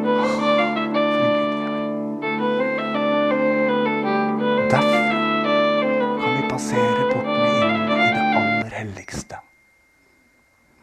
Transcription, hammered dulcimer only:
X:1
M:3/4
L:1/16
Q:1/4=166
K:Ddor
V:1 name="Hammered dulcimer"
B,4 D2 F2 E2 D2- | D8 z4 | A,2 B,2 C4 D2 D2 | C2 C2 B,2 A,2 G,3 z |
B,4 D2 F2 E4 | D4 C2 B,2 A,3 z | z2 B,2 B,2 C2 D4 | E3/2 E3/2 D F2 G2 F4 |]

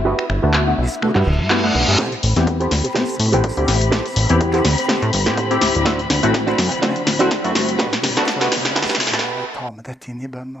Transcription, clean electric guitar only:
X:1
M:4/4
L:1/16
Q:"Swing 16ths" 1/4=124
K:Ador
V:1 name="Clean electric guitar"
[FGB]2 z6 z [FGB] z2 [FGB] z3 | [GAc] z4 [GAc] z2 [GAc]2 z [GAc]3 z2 | [GAc] z4 [GAc] z2 [GAc]2 z [GAc]3 z2 | [DFc] z4 [DFc] z2 [DFc]2 z [DFc]3 z2 |
[FGB] z4 [FGB] z2 [FGB]2 z [FGB]3 z2 |]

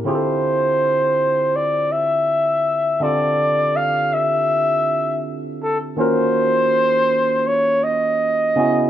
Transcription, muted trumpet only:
X:1
M:4/4
L:1/8
Q:"Swing 16ths" 1/4=81
K:Dm
V:1 name="Muted trumpet"
c4 d e3 | d2 f e3 z A | c4 _d _e3 |]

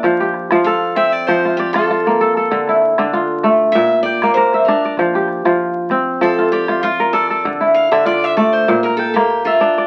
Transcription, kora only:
X:1
M:4/4
L:1/16
Q:"Swing 16ths" 1/4=97
K:F
V:1 name="Kora"
d G2 F A3 z2 F d2 F B,2 A- | A E2 D F3 z3 g2 B e2 d- | d G2 F3 z3 F d2 F B2 A- | A E2 D F3 z2 B g3 e2 d |]
V:2 name="Kora" clef=bass
F,2 z F,2 z C2 F,2 z F2 z A2 | D,2 z D,2 z A,2 B,,2 z B,2 z D2 | F,2 z F,2 z C2 F,2 z F2 z A2 | D,2 z D,2 z A,2 B,,2 z B,2 z D2 |]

